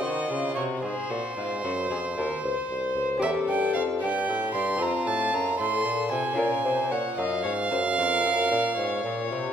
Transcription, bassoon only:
\new Staff \with { instrumentName = "Bassoon" } { \clef bass \time 12/8 \key bes \minor \tempo 4. = 76 ees8 des8 c8 aes,8 bes,8 aes,8 ges,8 f,8 ees,8 des,8 c,8 des,8 | e,8 g,8 f,8 g,8 a,8 g,8 f,8 a,8 ges,8 a,8 bes,8 c8 | bes,8 c8 bes,8 ges,8 aes,8 ges,8 f,8 ges,8 bes,8 aes,8 bes,8 c8 | }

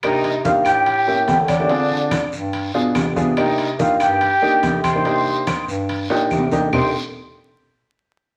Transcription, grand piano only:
\new Staff \with { instrumentName = "Grand piano" } { \time 4/4 \key c \minor \tempo 4 = 143 <bes d' ees' g'>8. r16 <bes d' ees' g'>4 r8 <bes cis' e' g'>4 r16 <bes cis' e' g'>16 | <c' d' f' aes'>4. r4 <b d' f' aes'>8. r16 <b d' f' aes'>16 r16 | <bes d' ees' g'>8. r16 <bes d' ees' g'>4 r8 <bes d' ees' g'>4 r16 <bes d' ees' g'>16 | <bes d' ees' g'>4. r4 <bes d' ees' g'>8. r16 <bes d' ees' g'>16 r16 |
<bes d' ees' g'>8 r2. r8 | }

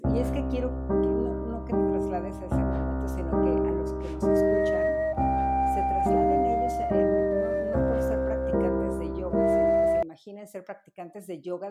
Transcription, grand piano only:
\new Staff \with { instrumentName = "Grand piano" } { \time 3/4 \key c \minor \tempo 4 = 72 c,4 <g ees' g'>4 <g ees' g'>4 | c,4 <g ees' g'>4 <g ees' g'>4 | c,4 <g ees' g'>4 <g ees' g'>4 | c,4 <g e' bes'>4 <g e' bes'>4 | }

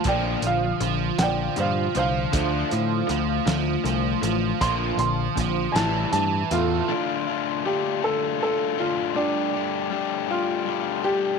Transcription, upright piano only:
\new Staff \with { instrumentName = "Upright piano" } { \time 6/8 \key d \minor \tempo 4. = 53 << { <d'' g''>8 f''8 r8 <d'' fis'' g''>8 <c'' f''>8 <c'' f''>8~ | <c'' f''>2~ <c'' f''>8 r8 | c'''8 c'''4 <gis'' a''>8 a''4 | r2. |
r2. | } \\ { r2. | r2. | r4. e'4 f'8~ | f'4 g'8 a'8 a'8 f'8 |
d'4. f'4 g'8 | } >> }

